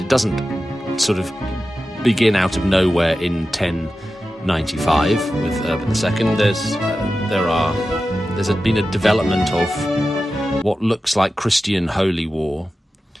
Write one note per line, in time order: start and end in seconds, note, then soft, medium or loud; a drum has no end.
0.00 2.36 G#3 medium
0.00 1.37 F4 medium
0.00 3.64 G#4 medium
0.00 0.30 C5 medium
0.12 0.19 F2 soft
0.12 0.20 C4 medium
0.30 0.47 C#2 medium
0.30 0.38 C#3 medium
0.30 0.47 F4 medium
0.30 1.39 C#5 medium
0.49 0.57 C#3 medium
0.49 0.57 G#3 soft
0.66 0.76 C#3 soft
0.66 0.73 C#4 soft
0.86 0.93 C#3 medium
0.86 1.03 F4 medium
1.22 1.29 C#3 soft
1.22 1.30 C#4 soft
1.39 1.58 C2 medium
1.39 1.47 C3 medium
1.39 1.58 D#4 medium
1.39 3.60 D#4 medium
1.39 3.63 D#5 medium
1.76 1.84 C3 soft
1.76 1.85 C4 soft
1.95 2.04 C3 medium
1.95 2.13 D#4 medium
2.13 2.22 C3 soft
2.13 2.21 G#3 soft
2.33 2.41 C3 soft
2.33 2.40 C4 soft
2.51 2.69 C#2 medium
2.51 2.59 C#3 medium
2.51 3.60 E3 soft
2.51 2.68 E4 medium
2.70 2.78 C#3 soft
2.70 2.78 C#4 soft
2.88 2.96 C#3 soft
2.88 2.96 D#4 soft
3.07 3.15 C#3 soft
3.07 3.25 E4 soft
3.46 3.54 C#3 soft
3.46 3.53 D#4 soft
3.64 3.81 A1 soft
3.64 3.73 A2 soft
3.64 4.55 G3 soft
3.64 4.55 C#4 soft
3.64 3.82 E4 soft
3.64 4.58 G4 soft
3.64 4.56 C#5 soft
4.02 4.09 A2 soft
4.02 4.10 C#4 soft
4.20 4.28 A2 soft
4.20 4.38 E4 soft
4.38 4.47 A2 soft
4.38 4.46 A3 soft
4.56 4.66 A2 soft
4.56 4.65 C#4 soft
4.56 4.76 C#4 medium
4.56 4.64 C#5 soft
4.56 4.75 C#5 medium
4.56 4.63 C#5 medium
4.74 4.84 D2 medium
4.74 4.84 D3 medium
4.74 5.30 D5 loud
4.74 5.32 D5 medium
4.74 tam-tam medium
4.78 5.33 D4 medium
4.78 5.32 D5 medium
4.94 5.02 D2 medium
4.94 5.03 D3 medium
5.13 5.20 F#3 medium
5.13 5.21 A3 medium
5.13 5.20 D5 medium
5.31 5.39 D2 medium
5.31 5.40 D2 medium
5.31 5.39 D3 medium
5.31 5.87 B3 medium
5.31 5.86 B4 medium
5.31 5.87 B4 medium
5.50 5.57 D2 medium
5.50 5.58 D2 medium
5.50 5.58 D3 medium
5.69 5.76 F#3 medium
5.69 5.76 A3 medium
5.69 5.76 D5 medium
5.86 5.95 A1 medium
5.86 5.94 A2 medium
5.86 6.39 A2 medium
5.86 6.44 A3 medium
5.86 6.42 A4 medium
5.86 6.95 C#5 medium
6.05 6.13 A1 medium
6.05 6.13 A2 medium
6.23 6.31 A1 medium
6.23 6.32 A1 medium
6.23 6.32 A2 medium
6.23 6.30 E3 medium
6.23 6.30 C#4 medium
6.23 6.31 E5 medium
6.42 6.51 A1 medium
6.42 6.50 A2 medium
6.42 6.71 C#4 medium
6.42 6.71 C#5 medium
6.42 6.72 C#5 medium
6.62 6.70 A1 medium
6.62 6.70 A2 medium
6.71 6.80 D4 medium
6.71 6.75 D5 medium
6.71 6.81 D5 medium
6.79 6.88 A1 medium
6.79 6.88 A2 medium
6.79 6.88 E3 medium
6.79 6.87 C#4 medium
6.79 6.98 E4 loud
6.79 6.86 E5 medium
6.79 6.99 E5 medium
6.79 6.88 E5 medium
6.79 6.99 E5 medium
6.98 7.07 G#1 medium
6.98 7.08 G#1 medium
6.98 7.06 G#2 medium
6.98 8.80 B3 loud
6.98 7.53 B4 medium
6.98 8.80 B4 loud
6.98 8.80 B4 medium
7.18 7.26 G#1 medium
7.18 7.25 G#2 medium
7.35 7.43 E3 medium
7.35 7.43 B3 medium
7.35 7.42 E5 medium
7.55 7.62 G#1 medium
7.55 7.62 G#2 medium
7.55 7.73 G#4 medium
7.72 7.80 G#1 medium
7.72 7.81 G#1 medium
7.72 7.80 G#2 medium
7.72 7.91 C#5 medium
7.90 7.97 E3 medium
7.90 7.97 B3 medium
7.90 8.09 B4 medium
7.90 7.97 E5 medium
8.08 8.17 F#1 medium
8.08 8.18 F#1 medium
8.08 8.16 F#2 medium
8.08 8.64 A4 medium
8.27 8.35 F#1 medium
8.27 8.36 F#1 medium
8.27 8.35 F#2 medium
8.45 8.54 F#1 medium
8.45 8.52 F#2 medium
8.45 8.52 F#3 medium
8.45 8.53 A3 medium
8.45 8.54 C#5 medium
8.64 8.72 F#1 medium
8.64 8.71 F#2 medium
8.64 8.83 B4 medium
8.83 8.91 F#1 medium
8.83 8.90 F#2 medium
8.83 9.02 A4 medium
9.01 9.10 F#1 medium
9.01 9.10 F#2 medium
9.01 9.08 F#3 medium
9.01 9.09 A3 medium
9.01 9.11 E4 loud
9.01 9.20 G#4 medium
9.01 9.08 C#5 medium
9.01 9.19 E5 medium
9.01 9.20 E5 medium
9.20 9.28 D2 medium
9.20 9.29 D3 medium
9.20 9.76 F#4 medium
9.20 10.32 A4 medium
9.20 9.76 F#5 medium
9.20 9.77 F#5 medium
9.40 9.47 D2 medium
9.40 9.47 D3 medium
9.57 9.66 F#3 medium
9.57 9.65 A3 medium
9.57 9.64 D5 medium
9.75 9.84 D2 medium
9.75 9.85 D2 medium
9.75 9.84 D3 medium
9.75 10.30 D4 medium
9.75 10.31 D5 medium
9.95 10.02 D2 medium
9.95 10.02 D3 medium
10.13 10.20 F#3 medium
10.13 10.20 A3 medium
10.13 10.20 D5 medium
10.30 10.39 C#2 medium
10.30 10.39 C#3 medium
10.30 10.62 C#4 loud
10.30 10.50 B4 medium
10.30 10.62 C#5 medium
10.50 10.58 C#2 medium
10.50 10.57 C#3 medium
10.50 10.62 A4 medium